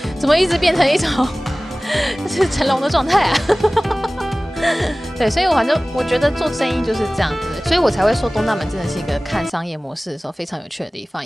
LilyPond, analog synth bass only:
\new Staff \with { instrumentName = "Analog synth bass" } { \clef bass \time 4/4 \key e \phrygian \tempo 4 = 126 d,16 r16 d,,16 d,,16 d,16 r16 d,,16 r16 d,16 r16 d,,16 d,,16 d,16 r16 d,,16 r16 | g,,16 r16 g,16 g,16 g,,16 r16 g,16 r16 e,16 r16 e,,16 e,,16 e,16 r16 e,,16 r16 | e,16 r16 e,,16 e,,16 e,16 r16 e,,16 r16 e,16 r16 e,,16 e,,16 e,16 r16 e,,16 r16 | e,16 r16 e,,16 e,,16 e,16 r16 e,,16 r16 e,16 r16 e,,16 e,,16 e,16 r16 e,,16 r16 |
d,16 r16 d,,16 d,,16 d,16 r16 d,,16 r16 d,16 r16 d,,16 d,,16 d,16 r16 d,,16 r16 | }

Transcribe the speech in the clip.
怎么一直变成一种就是成龙的状态啊？对，所以我反正我觉得做生意就是这样子，所以我才会说东大门真的是一个看商业模式的时候非常有趣的地方。